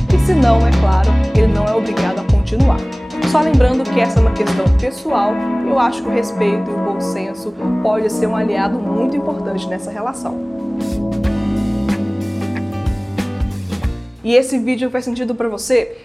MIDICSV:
0, 0, Header, 1, 4, 480
1, 0, Start_track
1, 0, Tempo, 625000
1, 74, Time_signature, 4, 2, 24, 8
1, 11485, End_track
2, 0, Start_track
2, 0, Title_t, "String section"
2, 0, Program_c, 0, 48
2, 58, Note_on_c, 0, 56, 103
2, 66, Note_on_c, 0, 59, 88
2, 73, Note_on_c, 0, 61, 92
2, 79, Note_on_c, 0, 64, 115
2, 740, Note_off_c, 0, 56, 0
2, 743, Note_off_c, 0, 59, 0
2, 747, Note_off_c, 0, 61, 0
2, 750, Note_off_c, 0, 64, 0
2, 781, Note_on_c, 0, 56, 95
2, 789, Note_on_c, 0, 59, 92
2, 796, Note_on_c, 0, 61, 81
2, 804, Note_on_c, 0, 64, 97
2, 1028, Note_off_c, 0, 56, 0
2, 1032, Note_off_c, 0, 59, 0
2, 1034, Note_on_c, 0, 54, 93
2, 1035, Note_off_c, 0, 61, 0
2, 1039, Note_off_c, 0, 64, 0
2, 1041, Note_on_c, 0, 58, 82
2, 1049, Note_on_c, 0, 61, 81
2, 1055, Note_on_c, 0, 64, 101
2, 1257, Note_off_c, 0, 54, 0
2, 1262, Note_off_c, 0, 58, 0
2, 1266, Note_off_c, 0, 61, 0
2, 1266, Note_on_c, 0, 54, 89
2, 1269, Note_off_c, 0, 64, 0
2, 1273, Note_on_c, 0, 58, 84
2, 1279, Note_on_c, 0, 61, 83
2, 1288, Note_on_c, 0, 64, 98
2, 1836, Note_off_c, 0, 54, 0
2, 1840, Note_off_c, 0, 58, 0
2, 1843, Note_off_c, 0, 61, 0
2, 1847, Note_off_c, 0, 64, 0
2, 1983, Note_on_c, 0, 54, 96
2, 1990, Note_on_c, 0, 58, 83
2, 1996, Note_on_c, 0, 59, 91
2, 2004, Note_on_c, 0, 63, 105
2, 2337, Note_off_c, 0, 54, 0
2, 2341, Note_off_c, 0, 58, 0
2, 2344, Note_off_c, 0, 59, 0
2, 2348, Note_off_c, 0, 63, 0
2, 2368, Note_on_c, 0, 54, 95
2, 2375, Note_on_c, 0, 58, 98
2, 2383, Note_on_c, 0, 59, 88
2, 2390, Note_on_c, 0, 63, 100
2, 2932, Note_off_c, 0, 54, 0
2, 2941, Note_on_c, 0, 54, 98
2, 2947, Note_on_c, 0, 56, 89
2, 2953, Note_off_c, 0, 58, 0
2, 2954, Note_on_c, 0, 61, 86
2, 2957, Note_off_c, 0, 59, 0
2, 2960, Note_off_c, 0, 63, 0
2, 2962, Note_on_c, 0, 64, 101
2, 3172, Note_off_c, 0, 54, 0
2, 3175, Note_off_c, 0, 56, 0
2, 3179, Note_off_c, 0, 61, 0
2, 3182, Note_off_c, 0, 64, 0
2, 3188, Note_on_c, 0, 54, 95
2, 3194, Note_on_c, 0, 56, 92
2, 3201, Note_on_c, 0, 61, 85
2, 3209, Note_on_c, 0, 64, 105
2, 3757, Note_off_c, 0, 54, 0
2, 3760, Note_off_c, 0, 56, 0
2, 3764, Note_off_c, 0, 61, 0
2, 3767, Note_off_c, 0, 64, 0
2, 3898, Note_on_c, 0, 56, 99
2, 3905, Note_on_c, 0, 59, 90
2, 3912, Note_on_c, 0, 61, 88
2, 3919, Note_on_c, 0, 64, 111
2, 4580, Note_off_c, 0, 56, 0
2, 4583, Note_off_c, 0, 59, 0
2, 4587, Note_off_c, 0, 61, 0
2, 4590, Note_off_c, 0, 64, 0
2, 4623, Note_on_c, 0, 56, 91
2, 4629, Note_on_c, 0, 59, 91
2, 4637, Note_on_c, 0, 61, 82
2, 4643, Note_on_c, 0, 64, 92
2, 4868, Note_off_c, 0, 56, 0
2, 4871, Note_off_c, 0, 59, 0
2, 4873, Note_on_c, 0, 54, 95
2, 4875, Note_off_c, 0, 61, 0
2, 4879, Note_off_c, 0, 64, 0
2, 4880, Note_on_c, 0, 58, 84
2, 4888, Note_on_c, 0, 61, 79
2, 4895, Note_on_c, 0, 64, 106
2, 5096, Note_off_c, 0, 54, 0
2, 5101, Note_off_c, 0, 58, 0
2, 5105, Note_off_c, 0, 61, 0
2, 5105, Note_on_c, 0, 54, 89
2, 5109, Note_off_c, 0, 64, 0
2, 5113, Note_on_c, 0, 58, 83
2, 5120, Note_on_c, 0, 61, 86
2, 5126, Note_on_c, 0, 64, 100
2, 5675, Note_off_c, 0, 54, 0
2, 5679, Note_off_c, 0, 58, 0
2, 5683, Note_off_c, 0, 61, 0
2, 5686, Note_off_c, 0, 64, 0
2, 5821, Note_on_c, 0, 54, 98
2, 5828, Note_on_c, 0, 58, 85
2, 5834, Note_on_c, 0, 59, 89
2, 5842, Note_on_c, 0, 63, 104
2, 6176, Note_off_c, 0, 54, 0
2, 6180, Note_off_c, 0, 58, 0
2, 6183, Note_off_c, 0, 59, 0
2, 6187, Note_off_c, 0, 63, 0
2, 6206, Note_on_c, 0, 54, 99
2, 6214, Note_on_c, 0, 58, 96
2, 6221, Note_on_c, 0, 59, 88
2, 6227, Note_on_c, 0, 63, 104
2, 6769, Note_off_c, 0, 54, 0
2, 6778, Note_on_c, 0, 54, 96
2, 6784, Note_on_c, 0, 56, 84
2, 6792, Note_off_c, 0, 58, 0
2, 6792, Note_on_c, 0, 61, 84
2, 6795, Note_off_c, 0, 59, 0
2, 6799, Note_off_c, 0, 63, 0
2, 6799, Note_on_c, 0, 64, 104
2, 7010, Note_off_c, 0, 54, 0
2, 7014, Note_off_c, 0, 56, 0
2, 7017, Note_off_c, 0, 61, 0
2, 7021, Note_off_c, 0, 64, 0
2, 7024, Note_on_c, 0, 54, 92
2, 7032, Note_on_c, 0, 56, 89
2, 7038, Note_on_c, 0, 61, 83
2, 7045, Note_on_c, 0, 64, 103
2, 7595, Note_off_c, 0, 54, 0
2, 7599, Note_off_c, 0, 56, 0
2, 7602, Note_off_c, 0, 61, 0
2, 7605, Note_off_c, 0, 64, 0
2, 7748, Note_on_c, 0, 56, 94
2, 7750, Note_on_c, 0, 59, 85
2, 7753, Note_on_c, 0, 61, 87
2, 7755, Note_on_c, 0, 64, 105
2, 10255, Note_off_c, 0, 56, 0
2, 10256, Note_off_c, 0, 59, 0
2, 10257, Note_off_c, 0, 61, 0
2, 10258, Note_off_c, 0, 64, 0
2, 11485, End_track
3, 0, Start_track
3, 0, Title_t, "Upright bass"
3, 0, Program_c, 1, 32
3, 76, Note_on_c, 1, 37, 113
3, 908, Note_off_c, 1, 37, 0
3, 1037, Note_on_c, 1, 30, 98
3, 1222, Note_off_c, 1, 30, 0
3, 1759, Note_on_c, 1, 34, 84
3, 1943, Note_off_c, 1, 34, 0
3, 11485, End_track
4, 0, Start_track
4, 0, Title_t, "Drums"
4, 74, Note_on_c, 9, 36, 112
4, 79, Note_on_c, 9, 42, 111
4, 151, Note_off_c, 9, 36, 0
4, 155, Note_off_c, 9, 42, 0
4, 218, Note_on_c, 9, 42, 50
4, 295, Note_off_c, 9, 42, 0
4, 325, Note_on_c, 9, 42, 78
4, 401, Note_off_c, 9, 42, 0
4, 464, Note_on_c, 9, 42, 57
4, 541, Note_off_c, 9, 42, 0
4, 560, Note_on_c, 9, 42, 97
4, 561, Note_on_c, 9, 39, 90
4, 565, Note_on_c, 9, 38, 120
4, 637, Note_off_c, 9, 42, 0
4, 638, Note_off_c, 9, 39, 0
4, 642, Note_off_c, 9, 38, 0
4, 707, Note_on_c, 9, 42, 62
4, 784, Note_off_c, 9, 42, 0
4, 796, Note_on_c, 9, 42, 84
4, 873, Note_off_c, 9, 42, 0
4, 949, Note_on_c, 9, 42, 51
4, 1026, Note_off_c, 9, 42, 0
4, 1035, Note_on_c, 9, 36, 98
4, 1038, Note_on_c, 9, 42, 89
4, 1112, Note_off_c, 9, 36, 0
4, 1115, Note_off_c, 9, 42, 0
4, 1190, Note_on_c, 9, 42, 53
4, 1267, Note_off_c, 9, 42, 0
4, 1283, Note_on_c, 9, 42, 73
4, 1359, Note_off_c, 9, 42, 0
4, 1428, Note_on_c, 9, 42, 62
4, 1505, Note_off_c, 9, 42, 0
4, 1520, Note_on_c, 9, 39, 95
4, 1524, Note_on_c, 9, 38, 119
4, 1527, Note_on_c, 9, 42, 89
4, 1597, Note_off_c, 9, 39, 0
4, 1601, Note_off_c, 9, 38, 0
4, 1603, Note_off_c, 9, 42, 0
4, 1667, Note_on_c, 9, 42, 53
4, 1744, Note_off_c, 9, 42, 0
4, 1757, Note_on_c, 9, 36, 86
4, 1760, Note_on_c, 9, 42, 72
4, 1834, Note_off_c, 9, 36, 0
4, 1837, Note_off_c, 9, 42, 0
4, 1901, Note_on_c, 9, 42, 52
4, 1978, Note_off_c, 9, 42, 0
4, 1995, Note_on_c, 9, 36, 113
4, 1999, Note_on_c, 9, 42, 107
4, 2072, Note_off_c, 9, 36, 0
4, 2076, Note_off_c, 9, 42, 0
4, 2138, Note_on_c, 9, 42, 51
4, 2215, Note_off_c, 9, 42, 0
4, 2245, Note_on_c, 9, 42, 77
4, 2322, Note_off_c, 9, 42, 0
4, 2383, Note_on_c, 9, 42, 56
4, 2460, Note_off_c, 9, 42, 0
4, 2480, Note_on_c, 9, 42, 95
4, 2481, Note_on_c, 9, 39, 93
4, 2485, Note_on_c, 9, 38, 119
4, 2556, Note_off_c, 9, 42, 0
4, 2558, Note_off_c, 9, 39, 0
4, 2562, Note_off_c, 9, 38, 0
4, 2627, Note_on_c, 9, 42, 62
4, 2704, Note_off_c, 9, 42, 0
4, 2717, Note_on_c, 9, 36, 84
4, 2717, Note_on_c, 9, 42, 86
4, 2721, Note_on_c, 9, 38, 35
4, 2793, Note_off_c, 9, 36, 0
4, 2794, Note_off_c, 9, 42, 0
4, 2798, Note_off_c, 9, 38, 0
4, 2870, Note_on_c, 9, 42, 54
4, 2947, Note_off_c, 9, 42, 0
4, 2958, Note_on_c, 9, 42, 92
4, 3035, Note_off_c, 9, 42, 0
4, 3109, Note_on_c, 9, 42, 51
4, 3185, Note_off_c, 9, 42, 0
4, 3197, Note_on_c, 9, 36, 104
4, 3201, Note_on_c, 9, 42, 73
4, 3273, Note_off_c, 9, 36, 0
4, 3278, Note_off_c, 9, 42, 0
4, 3347, Note_on_c, 9, 42, 59
4, 3424, Note_off_c, 9, 42, 0
4, 3440, Note_on_c, 9, 39, 94
4, 3444, Note_on_c, 9, 38, 120
4, 3447, Note_on_c, 9, 42, 88
4, 3517, Note_off_c, 9, 39, 0
4, 3521, Note_off_c, 9, 38, 0
4, 3523, Note_off_c, 9, 42, 0
4, 3578, Note_on_c, 9, 36, 97
4, 3586, Note_on_c, 9, 42, 51
4, 3655, Note_off_c, 9, 36, 0
4, 3663, Note_off_c, 9, 42, 0
4, 3680, Note_on_c, 9, 42, 74
4, 3757, Note_off_c, 9, 42, 0
4, 3822, Note_on_c, 9, 42, 50
4, 3899, Note_off_c, 9, 42, 0
4, 11485, End_track
0, 0, End_of_file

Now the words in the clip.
e se não, é claro, ele não é obrigado a continuar. Só lembrando que essa é uma questão pessoal, eu acho que o respeito e o bom senso pode ser um aliado muito importante nessa relação. E esse vídeo faz sentido para você?